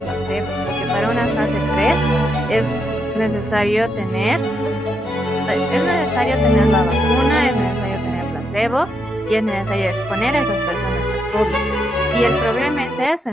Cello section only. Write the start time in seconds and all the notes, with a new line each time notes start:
0.05 F#2
0.67 E2
1.28 D2
2.53 E2
3.17 E2
3.38 F#2
3.59 G#2
3.80 A2
4.44 G#2
5.05 F#2
6.28 D2
6.90 D#2
7.54 E2
8.83 E4
9.46 F#4
10.08 E4
10.70 G#4
11.94 F#4
12.57 B3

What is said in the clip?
placebo, porque para una fase 3 es necesario tener es necesario tener la vacuna, es necesario tener placebo y es necesario exponer a esas personas al COVID. Y el problema es ese,